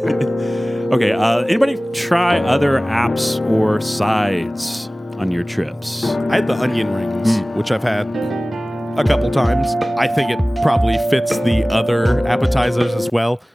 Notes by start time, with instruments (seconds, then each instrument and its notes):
0.03 upright piano A#2 F3 G3, vibraphone A#4
0.07 upright piano A#3 C4
0.82 vibraphone A#4
1.20 vibraphone C5
1.50 vibraphone A4
1.56 vibraphone A#4
2.30 upright piano F#2 E3 G#3 A#3 C#4
3.04 upright piano A#2 D#3 G3
3.08 upright piano A#3 C4
6.03 upright piano A#2 D#3 G3
6.07 upright piano A3 D4
6.14 upright piano A#3
8.14 nylon-string guitar C4 D#4
8.30 nylon-string guitar D#4 G4
8.52 nylon-string guitar D4 F4
9.03 upright piano A#2 F3 A3, vibraphone D5, kick, closed hi-hat
9.07 upright piano C4 D4
9.44 vibraphone F5, kick, closed hi-hat
9.63 closed hi-hat
9.81 cross-stick, closed hi-hat
10.18 vibraphone A5, closed hi-hat
10.39 kick
10.56 vibraphone F5, closed hi-hat
10.76 kick
10.93 vibraphone D5, closed hi-hat
11.30 upright piano A#2 F3 A3 C4 D4, cross-stick, closed hi-hat
11.51 kick
11.70 closed hi-hat
12.01 upright piano A#2, vibraphone B4
12.05 upright piano G3 A#3 C4, vibraphone C5, kick, closed hi-hat
12.09 upright piano F4
12.44 kick, closed hi-hat
12.63 closed hi-hat
12.75 vibraphone B4
12.80 vibraphone C5, cross-stick, closed hi-hat